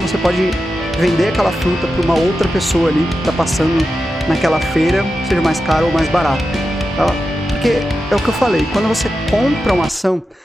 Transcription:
Already playing: A2 E3 A3 C4 A4 C5
0.00 A1 E5
0.25 A1 A2 E3 A3, kick
0.52 A1 E5, kick, china
0.80 A1 D5
0.94 kick
1.07 A1, snare, china
1.34 A1 E3 A3 C5, kick
1.38 A2
1.60 F1 F2 C3 F3, kick, china
1.88 C2
2.03 kick
2.16 F1, snare, china
2.42 F1 F2 C3 F3, kick
2.70 F1, kick, china
2.98 F1
3.12 kick
3.25 F1, snare, china
3.52 F1 F2 C3 F3, kick
3.78 C2 C3 E3 G3 C4 G4 C5 E5, kick, china
4.06 G2
4.21 kick
4.34 C2 G5, snare, china
4.62 C2 C3 G3 C4, kick
4.87 C2 G5, kick, china
5.16 C2
5.30 kick
5.43 C2, snare, china
5.70 F1 G3 C4 E5, kick
5.74 C3
5.98 G1 G2 D3 G3 A#3 G4 D5, kick, china
6.25 D2 C5
6.40 kick
6.52 G1 D5, snare, china
6.80 G1 G2 D3 G3, kick
7.08 G1 D5, kick, china
7.36 G1
7.50 kick
7.63 G1, snare, china
7.90 G1 G2 D3 G3, kick
8.17 A1 A2 E3 A3 C4 A4 C5 A5, kick, china, crash
8.44 E2
8.59 kick
8.72 A1 E5, snare, china
8.98 A1 A2 E3 A3, kick
9.27 A1 E5, kick, china
9.53 A1 G5
9.69 kick
9.81 A1, snare, china

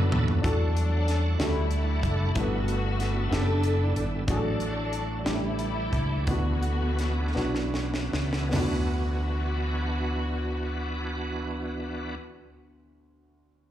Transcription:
Already playing: D3 F#3 B3 D4 E4 F#4 A4
0.12 D#2, mid tom
0.28 floor tom
0.42 E2 E3 F#3 G3 A3 D4 E4 F#4 A4 F#5, kick, closed hi-hat
0.77 closed hi-hat
1.08 snare, closed hi-hat
1.39 D2 G3 A3 D4 E4 F#4 G4 A4, snare, closed hi-hat
1.71 closed hi-hat
2.03 F#1, kick, closed hi-hat
2.34 G1 G2 G3 A3 B3 E4 A4, kick, closed hi-hat
2.38 B3 F#4
2.68 closed hi-hat
3.00 snare, closed hi-hat
3.30 F#1 B3 D4 E4 G4 A4, snare, closed hi-hat
3.63 closed hi-hat
3.96 G#1, closed hi-hat
4.27 A1 A2 F#3 A3 D4 F#4 G#4, kick, closed hi-hat
4.35 A4
4.60 closed hi-hat
4.93 closed hi-hat
5.25 A1 A2 E3 G3 A3 D4 E4 G4, snare, closed hi-hat
5.59 closed hi-hat
5.93 C#2, kick, closed hi-hat
6.26 D2 D3 E3 A3 B3 D4 E4 F#4, kick, closed hi-hat
6.63 closed hi-hat
6.99 snare, closed hi-hat
7.35 B1 B3 D4 E4 F#4, snare
7.55 snare
7.74 snare
7.94 snare
8.13 C#2, snare
8.33 snare
8.49 E3 B3 D4 F#4, floor tom, open hi-hat
8.53 D2 B3 E4 F#4, snare
8.58 F#4

